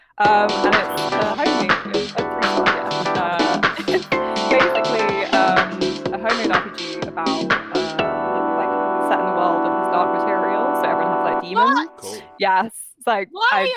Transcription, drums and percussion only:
0.25 kick, closed hi-hat, high bongo
0.49 closed hi-hat, open hi-hat, high conga
0.64 closed hi-hat
0.73 kick, snare, clap, closed hi-hat
0.97 closed hi-hat, open hi-hat, high bongo, low conga
1.12 snare, closed hi-hat
1.21 kick, closed hi-hat, open hi-hat, high conga
1.37 snare
1.46 closed hi-hat, open hi-hat
1.60 closed hi-hat
1.70 kick, snare, clap, closed hi-hat
1.85 high conga
1.94 closed hi-hat, open hi-hat, low conga
2.09 closed hi-hat
2.18 kick, closed hi-hat, high bongo
2.43 clap, closed hi-hat, open hi-hat, high conga
2.57 closed hi-hat
2.66 kick, snare, clap, closed hi-hat
2.91 closed hi-hat, open hi-hat, high bongo, low conga
3.06 snare, closed hi-hat
3.15 kick, closed hi-hat, high conga
3.39 closed hi-hat, open hi-hat, high bongo
3.54 closed hi-hat
3.63 kick, snare, clap, closed hi-hat
3.78 snare, high conga
3.88 closed hi-hat, open hi-hat, low conga
4.02 closed hi-hat
4.12 kick, closed hi-hat, high bongo, shaker
4.36 closed hi-hat, open hi-hat, high conga, shaker
4.51 closed hi-hat, shaker
4.60 kick, snare, clap, closed hi-hat, shaker
4.84 closed hi-hat, open hi-hat, high bongo, low conga, shaker
4.99 snare, closed hi-hat, shaker
5.09 kick, closed hi-hat, open hi-hat, high conga, shaker
5.24 snare
5.33 closed hi-hat, open hi-hat, shaker
5.48 closed hi-hat, shaker
5.56 kick, snare, clap, closed hi-hat, shaker
5.71 high conga, shaker
5.81 closed hi-hat, open hi-hat, low conga, shaker
5.96 closed hi-hat, shaker
6.05 kick, closed hi-hat
6.30 clap, open hi-hat
6.44 closed hi-hat
6.54 kick, clap, closed hi-hat
6.78 open hi-hat
6.93 closed hi-hat
7.02 kick, closed hi-hat
7.26 open hi-hat
7.41 closed hi-hat
7.51 kick, clap, closed hi-hat
7.75 open hi-hat
7.90 closed hi-hat
7.99 kick

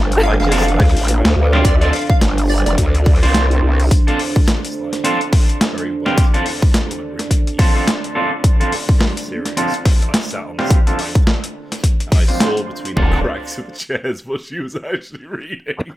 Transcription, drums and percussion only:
0.12 closed hi-hat
0.40 snare
0.52 closed hi-hat
0.68 closed hi-hat
0.80 kick, snare, open hi-hat
0.85 open hi-hat
0.89 open hi-hat
0.97 closed hi-hat, open hi-hat
0.99 open hi-hat
1.04 closed hi-hat, open hi-hat
1.25 snare, closed hi-hat
1.53 snare
1.65 kick, closed hi-hat
1.82 closed hi-hat
1.93 open hi-hat
1.96 open hi-hat
1.99 open hi-hat
2.02 open hi-hat
2.07 kick, open hi-hat
2.21 snare, closed hi-hat
2.38 closed hi-hat
2.66 snare, closed hi-hat
2.78 kick, closed hi-hat
2.95 closed hi-hat
3.06 kick, open hi-hat
3.16 open hi-hat
3.23 closed hi-hat, open hi-hat
3.34 snare, closed hi-hat
3.51 closed hi-hat
3.80 closed hi-hat
3.91 kick, closed hi-hat
4.08 closed hi-hat
4.19 open hi-hat
4.36 kick
4.48 snare, closed hi-hat
4.65 closed hi-hat
4.93 snare, closed hi-hat
5.05 closed hi-hat
5.21 closed hi-hat
5.33 kick, snare, open hi-hat
5.49 closed hi-hat
5.61 snare, closed hi-hat
5.78 closed hi-hat
6.06 snare
6.18 kick, closed hi-hat
6.34 closed hi-hat
6.46 open hi-hat
6.62 kick
6.74 snare, closed hi-hat
6.91 closed hi-hat
7.19 snare, closed hi-hat
7.31 kick, closed hi-hat
7.47 closed hi-hat
7.59 kick, open hi-hat
7.88 snare, closed hi-hat
8.04 closed hi-hat
8.44 kick, closed hi-hat
8.61 closed hi-hat
8.72 open hi-hat
8.89 kick
9.01 snare
9.17 closed hi-hat
9.45 snare, closed hi-hat
9.57 closed hi-hat
9.74 closed hi-hat
9.85 kick, snare, open hi-hat
10.02 closed hi-hat
10.14 snare, closed hi-hat
10.30 closed hi-hat
10.59 snare
10.70 kick, closed hi-hat
10.87 closed hi-hat
10.99 open hi-hat
11.15 kick, closed hi-hat
11.27 snare
11.44 closed hi-hat
11.72 snare, closed hi-hat
11.84 kick, closed hi-hat
12.00 closed hi-hat
12.12 kick, open hi-hat
12.29 closed hi-hat
12.40 snare, closed hi-hat
12.57 closed hi-hat
12.85 closed hi-hat
12.97 kick, floor tom

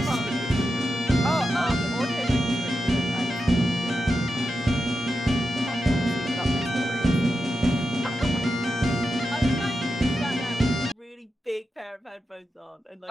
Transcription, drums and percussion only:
0.11 snare
0.21 snare
0.31 snare
0.41 snare
0.50 concert bass drum, snare
0.80 snare
1.00 snare
1.09 concert bass drum, snare
1.50 snare
1.69 concert bass drum, snare
1.89 snare
1.99 snare
2.19 snare
2.29 concert bass drum, snare
2.48 snare
2.59 snare
2.68 snare
2.78 snare
2.88 concert bass drum, snare
3.18 snare
3.38 snare
3.48 concert bass drum, snare
3.87 snare
4.07 concert bass drum, snare
4.27 snare
4.37 snare
4.57 snare
4.67 concert bass drum, snare
4.86 snare
4.97 snare
5.06 snare
5.17 snare
5.26 concert bass drum, snare
5.56 snare
5.86 concert bass drum, snare
6.06 snare
6.26 snare
6.45 concert bass drum, snare
6.65 snare
6.75 snare
6.94 snare
7.04 concert bass drum, snare
7.24 snare
7.34 snare
7.44 snare
7.53 snare
7.63 concert bass drum, snare
7.93 snare
8.12 snare
8.22 concert bass drum, snare
8.42 snare
8.62 snare
8.82 concert bass drum, snare
9.02 snare
9.12 snare
9.32 snare
9.42 concert bass drum, snare
9.61 snare
9.71 snare
9.81 snare
9.91 snare
10.01 concert bass drum, snare
10.31 snare
10.50 snare
10.60 concert bass drum, snare
10.80 snare

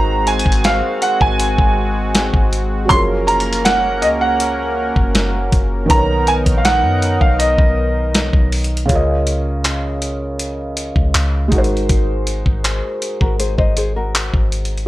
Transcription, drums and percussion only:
0.27 closed hi-hat
0.39 closed hi-hat
0.46 kick
0.52 closed hi-hat
0.64 snare, closed hi-hat
1.02 closed hi-hat
1.21 kick
1.40 closed hi-hat
1.58 kick
2.15 snare, closed hi-hat
2.34 kick
2.53 closed hi-hat
2.90 kick, closed hi-hat
3.28 closed hi-hat
3.40 closed hi-hat
3.53 closed hi-hat
3.65 snare, closed hi-hat
4.02 closed hi-hat
4.40 closed hi-hat
4.96 kick
5.15 snare, closed hi-hat
5.52 kick, closed hi-hat
5.90 kick, closed hi-hat
6.27 closed hi-hat
6.46 kick, closed hi-hat
6.65 snare, closed hi-hat
7.02 closed hi-hat
7.21 kick
7.40 closed hi-hat
7.58 kick
8.14 snare, closed hi-hat
8.33 kick
8.52 closed hi-hat, open hi-hat
8.64 closed hi-hat
8.77 closed hi-hat
8.89 kick, closed hi-hat
9.27 closed hi-hat
9.64 clap, closed hi-hat
10.02 closed hi-hat
10.39 closed hi-hat
10.77 closed hi-hat
10.96 kick
11.14 clap, closed hi-hat
11.52 kick, closed hi-hat
11.64 closed hi-hat
11.77 closed hi-hat
11.89 kick, closed hi-hat
12.27 closed hi-hat
12.46 kick
12.64 clap, closed hi-hat
13.02 closed hi-hat
13.21 kick
13.40 closed hi-hat
13.58 kick
13.77 closed hi-hat
14.15 clap, closed hi-hat
14.34 kick
14.52 closed hi-hat
14.65 closed hi-hat
14.78 closed hi-hat

